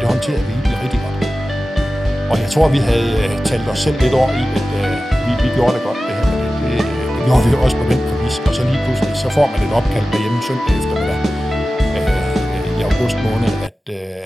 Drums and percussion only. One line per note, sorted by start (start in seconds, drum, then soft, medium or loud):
0.09 snare loud
0.09 open hi-hat soft
0.37 kick medium
0.65 kick loud
0.65 open hi-hat soft
0.93 kick medium
1.22 snare medium
1.22 open hi-hat medium
1.77 kick loud
1.77 open hi-hat medium
2.05 kick medium
2.33 snare loud
2.33 open hi-hat medium
2.61 kick medium
2.89 kick loud
2.89 open hi-hat soft
3.17 kick medium
3.45 snare loud
3.45 open hi-hat medium
3.73 snare medium
3.87 floor tom medium
4.00 kick loud
4.00 crash loud
4.56 snare loud
4.56 open hi-hat medium
5.12 kick medium
5.12 open hi-hat medium
5.40 kick medium
5.68 snare loud
5.68 open hi-hat medium
6.23 kick loud
6.23 open hi-hat medium
6.79 snare loud
6.79 open hi-hat medium
7.34 kick medium
7.34 open hi-hat medium
7.62 kick medium
7.90 snare loud
7.90 open hi-hat medium
8.46 kick loud
8.46 crash loud
9.02 snare loud
9.02 open hi-hat medium
9.57 kick medium
9.57 open hi-hat medium
9.85 kick medium
10.13 snare loud
10.13 open hi-hat medium
10.68 kick loud
10.68 open hi-hat medium
11.24 snare loud
11.24 open hi-hat medium
11.80 kick medium
11.80 open hi-hat medium
12.08 kick medium
12.36 snare loud
12.36 open hi-hat medium
12.91 kick loud
12.91 crash loud
13.47 snare loud
13.47 open hi-hat medium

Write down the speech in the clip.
Det håndterede vi egentlig rigtig godt. Og jeg tror, vi havde øh, talt os selv lidt over i, at uh, vi, vi gjorde det godt, det her. Det, det, det gjorde vi også på den præmis. Og så lige pludselig, så får man et opkald derhjemme søndag eftermiddag uh, i august måned, at uh,